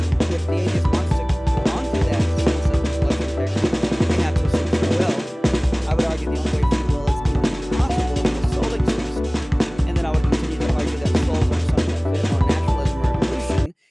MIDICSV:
0, 0, Header, 1, 5, 480
1, 0, Start_track
1, 0, Tempo, 361446
1, 1716, Time_signature, 4, 2, 24, 8
1, 18142, End_track
2, 0, Start_track
2, 0, Title_t, "Synth bell"
2, 0, Program_c, 0, 98
2, 1121, Note_on_c, 0, 83, 89
2, 1407, Note_off_c, 0, 83, 0
2, 1474, Note_on_c, 0, 81, 93
2, 1765, Note_off_c, 0, 81, 0
2, 1950, Note_on_c, 0, 81, 86
2, 2627, Note_off_c, 0, 81, 0
2, 8806, Note_on_c, 0, 83, 90
2, 9089, Note_off_c, 0, 83, 0
2, 9395, Note_on_c, 0, 81, 94
2, 9686, Note_off_c, 0, 81, 0
2, 10482, Note_on_c, 0, 78, 87
2, 10835, Note_off_c, 0, 78, 0
2, 16482, Note_on_c, 0, 83, 89
2, 16767, Note_off_c, 0, 83, 0
2, 16833, Note_on_c, 0, 81, 98
2, 17125, Note_off_c, 0, 81, 0
2, 17316, Note_on_c, 0, 81, 93
2, 17991, Note_off_c, 0, 81, 0
2, 18142, End_track
3, 0, Start_track
3, 0, Title_t, "Tine electric piano"
3, 0, Program_c, 1, 4
3, 643, Note_on_c, 1, 76, 97
3, 644, Note_on_c, 1, 62, 92
3, 644, Note_on_c, 1, 71, 84
3, 645, Note_on_c, 1, 67, 81
3, 758, Note_off_c, 1, 62, 0
3, 758, Note_off_c, 1, 71, 0
3, 758, Note_off_c, 1, 76, 0
3, 759, Note_off_c, 1, 67, 0
3, 2563, Note_on_c, 1, 62, 77
3, 2563, Note_on_c, 1, 71, 73
3, 2564, Note_on_c, 1, 67, 77
3, 2564, Note_on_c, 1, 76, 86
3, 2678, Note_off_c, 1, 62, 0
3, 2678, Note_off_c, 1, 67, 0
3, 2678, Note_off_c, 1, 71, 0
3, 2678, Note_off_c, 1, 76, 0
3, 4481, Note_on_c, 1, 62, 84
3, 4481, Note_on_c, 1, 71, 77
3, 4481, Note_on_c, 1, 76, 100
3, 4482, Note_on_c, 1, 67, 82
3, 4597, Note_off_c, 1, 62, 0
3, 4597, Note_off_c, 1, 67, 0
3, 4597, Note_off_c, 1, 71, 0
3, 4597, Note_off_c, 1, 76, 0
3, 6401, Note_on_c, 1, 71, 73
3, 6402, Note_on_c, 1, 62, 80
3, 6402, Note_on_c, 1, 67, 74
3, 6402, Note_on_c, 1, 76, 89
3, 6517, Note_off_c, 1, 62, 0
3, 6517, Note_off_c, 1, 67, 0
3, 6517, Note_off_c, 1, 71, 0
3, 6517, Note_off_c, 1, 76, 0
3, 8323, Note_on_c, 1, 57, 89
3, 8324, Note_on_c, 1, 62, 82
3, 8324, Note_on_c, 1, 66, 79
3, 8324, Note_on_c, 1, 71, 96
3, 8438, Note_off_c, 1, 57, 0
3, 8438, Note_off_c, 1, 62, 0
3, 8438, Note_off_c, 1, 66, 0
3, 8438, Note_off_c, 1, 71, 0
3, 10247, Note_on_c, 1, 57, 81
3, 10247, Note_on_c, 1, 62, 76
3, 10247, Note_on_c, 1, 66, 76
3, 10247, Note_on_c, 1, 71, 89
3, 10359, Note_off_c, 1, 57, 0
3, 10359, Note_off_c, 1, 66, 0
3, 10360, Note_off_c, 1, 62, 0
3, 10360, Note_off_c, 1, 71, 0
3, 12166, Note_on_c, 1, 62, 81
3, 12166, Note_on_c, 1, 66, 79
3, 12166, Note_on_c, 1, 71, 98
3, 12167, Note_on_c, 1, 57, 94
3, 12279, Note_off_c, 1, 57, 0
3, 12279, Note_off_c, 1, 62, 0
3, 12279, Note_off_c, 1, 66, 0
3, 12279, Note_off_c, 1, 71, 0
3, 14084, Note_on_c, 1, 71, 89
3, 14085, Note_on_c, 1, 57, 79
3, 14085, Note_on_c, 1, 62, 70
3, 14085, Note_on_c, 1, 66, 75
3, 14198, Note_off_c, 1, 57, 0
3, 14198, Note_off_c, 1, 71, 0
3, 14199, Note_off_c, 1, 62, 0
3, 14199, Note_off_c, 1, 66, 0
3, 16004, Note_on_c, 1, 62, 93
3, 16004, Note_on_c, 1, 71, 80
3, 16005, Note_on_c, 1, 67, 78
3, 16005, Note_on_c, 1, 76, 92
3, 16118, Note_off_c, 1, 62, 0
3, 16118, Note_off_c, 1, 67, 0
3, 16118, Note_off_c, 1, 71, 0
3, 16118, Note_off_c, 1, 76, 0
3, 17924, Note_on_c, 1, 67, 77
3, 17924, Note_on_c, 1, 71, 74
3, 17924, Note_on_c, 1, 76, 91
3, 17925, Note_on_c, 1, 62, 82
3, 18038, Note_off_c, 1, 62, 0
3, 18038, Note_off_c, 1, 67, 0
3, 18038, Note_off_c, 1, 71, 0
3, 18038, Note_off_c, 1, 76, 0
3, 18142, End_track
4, 0, Start_track
4, 0, Title_t, "808-style bass"
4, 0, Program_c, 2, 38
4, 0, Note_on_c, 2, 40, 103
4, 643, Note_on_c, 2, 43, 111
4, 663, Note_off_c, 2, 40, 0
4, 978, Note_off_c, 2, 43, 0
4, 995, Note_on_c, 2, 40, 109
4, 1457, Note_off_c, 2, 40, 0
4, 1477, Note_on_c, 2, 35, 80
4, 2561, Note_on_c, 2, 43, 105
4, 2581, Note_off_c, 2, 35, 0
4, 2897, Note_off_c, 2, 43, 0
4, 2913, Note_on_c, 2, 40, 97
4, 3132, Note_off_c, 2, 40, 0
4, 3154, Note_on_c, 2, 38, 89
4, 4480, Note_on_c, 2, 43, 109
4, 4500, Note_off_c, 2, 38, 0
4, 4835, Note_on_c, 2, 35, 84
4, 4855, Note_off_c, 2, 43, 0
4, 5297, Note_off_c, 2, 35, 0
4, 5316, Note_on_c, 2, 40, 94
4, 6406, Note_on_c, 2, 43, 107
4, 6426, Note_off_c, 2, 40, 0
4, 6739, Note_off_c, 2, 43, 0
4, 7234, Note_on_c, 2, 35, 92
4, 7452, Note_off_c, 2, 35, 0
4, 7481, Note_on_c, 2, 35, 101
4, 8322, Note_on_c, 2, 38, 107
4, 8342, Note_off_c, 2, 35, 0
4, 8657, Note_off_c, 2, 38, 0
4, 8674, Note_on_c, 2, 35, 104
4, 9137, Note_off_c, 2, 35, 0
4, 9146, Note_on_c, 2, 30, 89
4, 10244, Note_on_c, 2, 38, 104
4, 10264, Note_off_c, 2, 30, 0
4, 10578, Note_off_c, 2, 38, 0
4, 10595, Note_on_c, 2, 35, 98
4, 10813, Note_off_c, 2, 35, 0
4, 10839, Note_on_c, 2, 33, 84
4, 12163, Note_on_c, 2, 38, 105
4, 12183, Note_off_c, 2, 33, 0
4, 12516, Note_on_c, 2, 30, 86
4, 12536, Note_off_c, 2, 38, 0
4, 12977, Note_off_c, 2, 30, 0
4, 13001, Note_on_c, 2, 35, 94
4, 14083, Note_on_c, 2, 38, 107
4, 14103, Note_off_c, 2, 35, 0
4, 14438, Note_on_c, 2, 37, 102
4, 14458, Note_off_c, 2, 38, 0
4, 14654, Note_off_c, 2, 37, 0
4, 14676, Note_on_c, 2, 40, 109
4, 15138, Note_off_c, 2, 40, 0
4, 15158, Note_on_c, 2, 40, 96
4, 16007, Note_on_c, 2, 43, 107
4, 16027, Note_off_c, 2, 40, 0
4, 16340, Note_off_c, 2, 43, 0
4, 16360, Note_on_c, 2, 40, 103
4, 16820, Note_off_c, 2, 40, 0
4, 16842, Note_on_c, 2, 35, 86
4, 17925, Note_on_c, 2, 43, 104
4, 17945, Note_off_c, 2, 35, 0
4, 18142, Note_off_c, 2, 43, 0
4, 18142, End_track
5, 0, Start_track
5, 0, Title_t, "Drums"
5, 33, Note_on_c, 9, 42, 78
5, 162, Note_on_c, 9, 36, 86
5, 166, Note_off_c, 9, 42, 0
5, 270, Note_on_c, 9, 38, 110
5, 274, Note_on_c, 9, 42, 92
5, 295, Note_off_c, 9, 36, 0
5, 396, Note_off_c, 9, 38, 0
5, 396, Note_on_c, 9, 38, 62
5, 407, Note_off_c, 9, 42, 0
5, 510, Note_on_c, 9, 42, 68
5, 529, Note_off_c, 9, 38, 0
5, 642, Note_off_c, 9, 42, 0
5, 759, Note_on_c, 9, 46, 73
5, 884, Note_on_c, 9, 38, 46
5, 892, Note_off_c, 9, 46, 0
5, 997, Note_on_c, 9, 42, 60
5, 1016, Note_off_c, 9, 38, 0
5, 1130, Note_off_c, 9, 42, 0
5, 1130, Note_on_c, 9, 36, 95
5, 1235, Note_on_c, 9, 38, 99
5, 1238, Note_on_c, 9, 42, 88
5, 1263, Note_off_c, 9, 36, 0
5, 1368, Note_off_c, 9, 38, 0
5, 1371, Note_off_c, 9, 42, 0
5, 1476, Note_on_c, 9, 42, 61
5, 1477, Note_on_c, 9, 36, 93
5, 1609, Note_off_c, 9, 42, 0
5, 1610, Note_off_c, 9, 36, 0
5, 1713, Note_on_c, 9, 42, 82
5, 1719, Note_on_c, 9, 36, 112
5, 1846, Note_off_c, 9, 42, 0
5, 1851, Note_off_c, 9, 36, 0
5, 1949, Note_on_c, 9, 36, 99
5, 1957, Note_on_c, 9, 42, 67
5, 2082, Note_off_c, 9, 36, 0
5, 2087, Note_on_c, 9, 36, 93
5, 2090, Note_off_c, 9, 42, 0
5, 2197, Note_on_c, 9, 38, 116
5, 2204, Note_on_c, 9, 42, 95
5, 2220, Note_off_c, 9, 36, 0
5, 2326, Note_off_c, 9, 38, 0
5, 2326, Note_on_c, 9, 38, 55
5, 2337, Note_off_c, 9, 42, 0
5, 2440, Note_on_c, 9, 42, 62
5, 2458, Note_off_c, 9, 38, 0
5, 2564, Note_on_c, 9, 38, 40
5, 2573, Note_off_c, 9, 42, 0
5, 2673, Note_on_c, 9, 36, 96
5, 2676, Note_on_c, 9, 42, 79
5, 2697, Note_off_c, 9, 38, 0
5, 2805, Note_on_c, 9, 38, 48
5, 2806, Note_off_c, 9, 36, 0
5, 2809, Note_off_c, 9, 42, 0
5, 2916, Note_on_c, 9, 42, 69
5, 2917, Note_off_c, 9, 38, 0
5, 2917, Note_on_c, 9, 38, 43
5, 3033, Note_off_c, 9, 42, 0
5, 3033, Note_on_c, 9, 42, 44
5, 3049, Note_off_c, 9, 38, 0
5, 3162, Note_off_c, 9, 42, 0
5, 3162, Note_on_c, 9, 42, 88
5, 3274, Note_on_c, 9, 38, 127
5, 3295, Note_off_c, 9, 42, 0
5, 3394, Note_on_c, 9, 42, 65
5, 3400, Note_off_c, 9, 38, 0
5, 3400, Note_on_c, 9, 38, 33
5, 3523, Note_on_c, 9, 36, 101
5, 3527, Note_off_c, 9, 42, 0
5, 3532, Note_off_c, 9, 38, 0
5, 3633, Note_off_c, 9, 36, 0
5, 3633, Note_on_c, 9, 36, 113
5, 3633, Note_on_c, 9, 42, 85
5, 3766, Note_off_c, 9, 36, 0
5, 3766, Note_off_c, 9, 42, 0
5, 3770, Note_on_c, 9, 38, 53
5, 3883, Note_on_c, 9, 42, 69
5, 3903, Note_off_c, 9, 38, 0
5, 4010, Note_on_c, 9, 36, 95
5, 4016, Note_off_c, 9, 42, 0
5, 4119, Note_on_c, 9, 38, 99
5, 4122, Note_on_c, 9, 42, 96
5, 4143, Note_off_c, 9, 36, 0
5, 4245, Note_off_c, 9, 38, 0
5, 4245, Note_on_c, 9, 38, 58
5, 4255, Note_off_c, 9, 42, 0
5, 4358, Note_on_c, 9, 42, 69
5, 4378, Note_off_c, 9, 38, 0
5, 4491, Note_off_c, 9, 42, 0
5, 4602, Note_on_c, 9, 46, 72
5, 4729, Note_on_c, 9, 38, 46
5, 4735, Note_off_c, 9, 46, 0
5, 4831, Note_off_c, 9, 38, 0
5, 4831, Note_on_c, 9, 38, 100
5, 4835, Note_on_c, 9, 42, 74
5, 4952, Note_off_c, 9, 38, 0
5, 4952, Note_on_c, 9, 38, 101
5, 4965, Note_off_c, 9, 42, 0
5, 4965, Note_on_c, 9, 42, 77
5, 5075, Note_off_c, 9, 42, 0
5, 5075, Note_on_c, 9, 42, 75
5, 5085, Note_off_c, 9, 38, 0
5, 5088, Note_on_c, 9, 38, 98
5, 5199, Note_off_c, 9, 38, 0
5, 5199, Note_on_c, 9, 38, 96
5, 5208, Note_off_c, 9, 42, 0
5, 5209, Note_on_c, 9, 42, 74
5, 5310, Note_off_c, 9, 42, 0
5, 5310, Note_on_c, 9, 42, 75
5, 5320, Note_off_c, 9, 38, 0
5, 5320, Note_on_c, 9, 38, 108
5, 5439, Note_off_c, 9, 38, 0
5, 5439, Note_on_c, 9, 38, 115
5, 5441, Note_off_c, 9, 42, 0
5, 5441, Note_on_c, 9, 42, 75
5, 5556, Note_off_c, 9, 38, 0
5, 5556, Note_on_c, 9, 38, 104
5, 5560, Note_off_c, 9, 42, 0
5, 5560, Note_on_c, 9, 42, 69
5, 5689, Note_off_c, 9, 38, 0
5, 5693, Note_off_c, 9, 42, 0
5, 5789, Note_on_c, 9, 36, 104
5, 5796, Note_on_c, 9, 42, 67
5, 5910, Note_off_c, 9, 36, 0
5, 5910, Note_on_c, 9, 36, 95
5, 5928, Note_off_c, 9, 42, 0
5, 6024, Note_on_c, 9, 38, 115
5, 6034, Note_on_c, 9, 42, 85
5, 6043, Note_off_c, 9, 36, 0
5, 6157, Note_off_c, 9, 38, 0
5, 6167, Note_off_c, 9, 42, 0
5, 6174, Note_on_c, 9, 38, 50
5, 6276, Note_on_c, 9, 42, 75
5, 6280, Note_off_c, 9, 38, 0
5, 6280, Note_on_c, 9, 38, 109
5, 6402, Note_off_c, 9, 38, 0
5, 6402, Note_on_c, 9, 38, 96
5, 6409, Note_off_c, 9, 42, 0
5, 6411, Note_on_c, 9, 42, 82
5, 6515, Note_off_c, 9, 42, 0
5, 6515, Note_on_c, 9, 42, 74
5, 6516, Note_off_c, 9, 38, 0
5, 6516, Note_on_c, 9, 38, 102
5, 6638, Note_off_c, 9, 38, 0
5, 6638, Note_on_c, 9, 38, 101
5, 6641, Note_off_c, 9, 42, 0
5, 6641, Note_on_c, 9, 42, 73
5, 6737, Note_off_c, 9, 42, 0
5, 6737, Note_on_c, 9, 42, 82
5, 6753, Note_off_c, 9, 38, 0
5, 6753, Note_on_c, 9, 38, 97
5, 6869, Note_off_c, 9, 42, 0
5, 6878, Note_off_c, 9, 38, 0
5, 6878, Note_on_c, 9, 38, 51
5, 6997, Note_on_c, 9, 42, 55
5, 7011, Note_off_c, 9, 38, 0
5, 7129, Note_off_c, 9, 42, 0
5, 7225, Note_on_c, 9, 38, 106
5, 7238, Note_on_c, 9, 42, 75
5, 7351, Note_off_c, 9, 38, 0
5, 7351, Note_on_c, 9, 38, 102
5, 7359, Note_off_c, 9, 42, 0
5, 7359, Note_on_c, 9, 42, 76
5, 7480, Note_off_c, 9, 42, 0
5, 7480, Note_on_c, 9, 42, 80
5, 7482, Note_on_c, 9, 36, 103
5, 7484, Note_off_c, 9, 38, 0
5, 7603, Note_on_c, 9, 38, 61
5, 7613, Note_off_c, 9, 42, 0
5, 7615, Note_off_c, 9, 36, 0
5, 7723, Note_on_c, 9, 42, 69
5, 7736, Note_off_c, 9, 38, 0
5, 7851, Note_on_c, 9, 36, 91
5, 7856, Note_off_c, 9, 42, 0
5, 7953, Note_on_c, 9, 38, 120
5, 7956, Note_on_c, 9, 42, 98
5, 7984, Note_off_c, 9, 36, 0
5, 8086, Note_off_c, 9, 38, 0
5, 8086, Note_on_c, 9, 38, 60
5, 8089, Note_off_c, 9, 42, 0
5, 8197, Note_on_c, 9, 42, 70
5, 8219, Note_off_c, 9, 38, 0
5, 8330, Note_off_c, 9, 42, 0
5, 8433, Note_on_c, 9, 46, 67
5, 8565, Note_off_c, 9, 46, 0
5, 8565, Note_on_c, 9, 38, 44
5, 8671, Note_on_c, 9, 42, 66
5, 8698, Note_off_c, 9, 38, 0
5, 8799, Note_on_c, 9, 36, 94
5, 8804, Note_off_c, 9, 42, 0
5, 8908, Note_on_c, 9, 42, 84
5, 8924, Note_on_c, 9, 38, 111
5, 8932, Note_off_c, 9, 36, 0
5, 9041, Note_off_c, 9, 42, 0
5, 9056, Note_off_c, 9, 38, 0
5, 9147, Note_on_c, 9, 36, 97
5, 9165, Note_on_c, 9, 42, 62
5, 9280, Note_off_c, 9, 36, 0
5, 9297, Note_off_c, 9, 42, 0
5, 9394, Note_on_c, 9, 36, 112
5, 9398, Note_on_c, 9, 42, 82
5, 9526, Note_off_c, 9, 36, 0
5, 9531, Note_off_c, 9, 42, 0
5, 9632, Note_on_c, 9, 36, 104
5, 9634, Note_on_c, 9, 42, 79
5, 9761, Note_off_c, 9, 36, 0
5, 9761, Note_on_c, 9, 36, 96
5, 9767, Note_off_c, 9, 42, 0
5, 9877, Note_on_c, 9, 38, 111
5, 9879, Note_on_c, 9, 42, 96
5, 9893, Note_off_c, 9, 36, 0
5, 9997, Note_off_c, 9, 38, 0
5, 9997, Note_on_c, 9, 38, 52
5, 10012, Note_off_c, 9, 42, 0
5, 10117, Note_on_c, 9, 42, 64
5, 10130, Note_off_c, 9, 38, 0
5, 10244, Note_on_c, 9, 38, 41
5, 10250, Note_off_c, 9, 42, 0
5, 10350, Note_on_c, 9, 36, 110
5, 10357, Note_on_c, 9, 42, 85
5, 10376, Note_off_c, 9, 38, 0
5, 10482, Note_off_c, 9, 36, 0
5, 10484, Note_on_c, 9, 38, 49
5, 10489, Note_off_c, 9, 42, 0
5, 10598, Note_on_c, 9, 42, 63
5, 10601, Note_off_c, 9, 38, 0
5, 10601, Note_on_c, 9, 38, 41
5, 10721, Note_off_c, 9, 42, 0
5, 10721, Note_on_c, 9, 42, 49
5, 10734, Note_off_c, 9, 38, 0
5, 10834, Note_off_c, 9, 42, 0
5, 10834, Note_on_c, 9, 42, 80
5, 10954, Note_on_c, 9, 38, 113
5, 10967, Note_off_c, 9, 42, 0
5, 11070, Note_off_c, 9, 38, 0
5, 11070, Note_on_c, 9, 38, 38
5, 11077, Note_on_c, 9, 42, 65
5, 11203, Note_off_c, 9, 38, 0
5, 11204, Note_on_c, 9, 36, 109
5, 11210, Note_off_c, 9, 42, 0
5, 11317, Note_off_c, 9, 36, 0
5, 11317, Note_on_c, 9, 36, 93
5, 11317, Note_on_c, 9, 42, 83
5, 11443, Note_on_c, 9, 38, 60
5, 11449, Note_off_c, 9, 42, 0
5, 11450, Note_off_c, 9, 36, 0
5, 11554, Note_on_c, 9, 42, 66
5, 11576, Note_off_c, 9, 38, 0
5, 11681, Note_on_c, 9, 36, 96
5, 11687, Note_off_c, 9, 42, 0
5, 11788, Note_on_c, 9, 38, 117
5, 11793, Note_on_c, 9, 42, 80
5, 11814, Note_off_c, 9, 36, 0
5, 11921, Note_off_c, 9, 38, 0
5, 11923, Note_on_c, 9, 38, 62
5, 11926, Note_off_c, 9, 42, 0
5, 12019, Note_on_c, 9, 42, 62
5, 12056, Note_off_c, 9, 38, 0
5, 12152, Note_off_c, 9, 42, 0
5, 12268, Note_on_c, 9, 46, 65
5, 12401, Note_off_c, 9, 46, 0
5, 12406, Note_on_c, 9, 38, 44
5, 12513, Note_on_c, 9, 42, 63
5, 12539, Note_off_c, 9, 38, 0
5, 12641, Note_on_c, 9, 36, 86
5, 12646, Note_off_c, 9, 42, 0
5, 12751, Note_on_c, 9, 38, 112
5, 12751, Note_on_c, 9, 42, 94
5, 12774, Note_off_c, 9, 36, 0
5, 12884, Note_off_c, 9, 38, 0
5, 12884, Note_off_c, 9, 42, 0
5, 12991, Note_on_c, 9, 42, 61
5, 13001, Note_on_c, 9, 36, 88
5, 13124, Note_off_c, 9, 42, 0
5, 13134, Note_off_c, 9, 36, 0
5, 13227, Note_on_c, 9, 36, 99
5, 13227, Note_on_c, 9, 42, 82
5, 13360, Note_off_c, 9, 36, 0
5, 13360, Note_off_c, 9, 42, 0
5, 13468, Note_on_c, 9, 36, 106
5, 13473, Note_on_c, 9, 42, 69
5, 13598, Note_off_c, 9, 36, 0
5, 13598, Note_on_c, 9, 36, 99
5, 13605, Note_off_c, 9, 42, 0
5, 13709, Note_on_c, 9, 38, 111
5, 13714, Note_on_c, 9, 42, 93
5, 13731, Note_off_c, 9, 36, 0
5, 13842, Note_off_c, 9, 38, 0
5, 13844, Note_on_c, 9, 38, 51
5, 13847, Note_off_c, 9, 42, 0
5, 13957, Note_on_c, 9, 42, 64
5, 13977, Note_off_c, 9, 38, 0
5, 14077, Note_on_c, 9, 38, 39
5, 14089, Note_off_c, 9, 42, 0
5, 14192, Note_on_c, 9, 42, 76
5, 14201, Note_on_c, 9, 36, 95
5, 14210, Note_off_c, 9, 38, 0
5, 14314, Note_on_c, 9, 38, 54
5, 14324, Note_off_c, 9, 42, 0
5, 14334, Note_off_c, 9, 36, 0
5, 14425, Note_off_c, 9, 38, 0
5, 14425, Note_on_c, 9, 38, 40
5, 14430, Note_on_c, 9, 42, 65
5, 14558, Note_off_c, 9, 38, 0
5, 14560, Note_off_c, 9, 42, 0
5, 14560, Note_on_c, 9, 42, 46
5, 14677, Note_off_c, 9, 42, 0
5, 14677, Note_on_c, 9, 42, 77
5, 14803, Note_on_c, 9, 38, 119
5, 14810, Note_off_c, 9, 42, 0
5, 14909, Note_on_c, 9, 36, 100
5, 14912, Note_on_c, 9, 42, 76
5, 14936, Note_off_c, 9, 38, 0
5, 15042, Note_off_c, 9, 36, 0
5, 15045, Note_off_c, 9, 42, 0
5, 15047, Note_on_c, 9, 38, 52
5, 15156, Note_on_c, 9, 42, 80
5, 15159, Note_on_c, 9, 36, 106
5, 15179, Note_off_c, 9, 38, 0
5, 15286, Note_on_c, 9, 38, 54
5, 15289, Note_off_c, 9, 42, 0
5, 15292, Note_off_c, 9, 36, 0
5, 15392, Note_on_c, 9, 42, 75
5, 15419, Note_off_c, 9, 38, 0
5, 15521, Note_on_c, 9, 36, 91
5, 15525, Note_off_c, 9, 42, 0
5, 15636, Note_on_c, 9, 38, 120
5, 15639, Note_on_c, 9, 42, 89
5, 15654, Note_off_c, 9, 36, 0
5, 15769, Note_off_c, 9, 38, 0
5, 15770, Note_on_c, 9, 38, 66
5, 15772, Note_off_c, 9, 42, 0
5, 15880, Note_on_c, 9, 42, 64
5, 15903, Note_off_c, 9, 38, 0
5, 16012, Note_off_c, 9, 42, 0
5, 16123, Note_on_c, 9, 46, 70
5, 16247, Note_on_c, 9, 38, 47
5, 16256, Note_off_c, 9, 46, 0
5, 16357, Note_on_c, 9, 42, 68
5, 16380, Note_off_c, 9, 38, 0
5, 16476, Note_on_c, 9, 36, 96
5, 16490, Note_off_c, 9, 42, 0
5, 16590, Note_on_c, 9, 38, 105
5, 16591, Note_on_c, 9, 42, 82
5, 16608, Note_off_c, 9, 36, 0
5, 16723, Note_off_c, 9, 38, 0
5, 16724, Note_off_c, 9, 42, 0
5, 16833, Note_on_c, 9, 42, 67
5, 16842, Note_on_c, 9, 36, 88
5, 16966, Note_off_c, 9, 42, 0
5, 16974, Note_off_c, 9, 36, 0
5, 17068, Note_on_c, 9, 36, 107
5, 17073, Note_on_c, 9, 42, 90
5, 17201, Note_off_c, 9, 36, 0
5, 17205, Note_off_c, 9, 42, 0
5, 17313, Note_on_c, 9, 36, 106
5, 17317, Note_on_c, 9, 42, 70
5, 17445, Note_off_c, 9, 36, 0
5, 17450, Note_off_c, 9, 42, 0
5, 17454, Note_on_c, 9, 36, 87
5, 17551, Note_on_c, 9, 42, 86
5, 17554, Note_on_c, 9, 38, 127
5, 17587, Note_off_c, 9, 36, 0
5, 17681, Note_off_c, 9, 38, 0
5, 17681, Note_on_c, 9, 38, 55
5, 17684, Note_off_c, 9, 42, 0
5, 17787, Note_on_c, 9, 42, 67
5, 17814, Note_off_c, 9, 38, 0
5, 17920, Note_off_c, 9, 42, 0
5, 17921, Note_on_c, 9, 38, 36
5, 18030, Note_on_c, 9, 42, 79
5, 18033, Note_on_c, 9, 36, 101
5, 18053, Note_off_c, 9, 38, 0
5, 18142, Note_off_c, 9, 36, 0
5, 18142, Note_off_c, 9, 42, 0
5, 18142, End_track
0, 0, End_of_file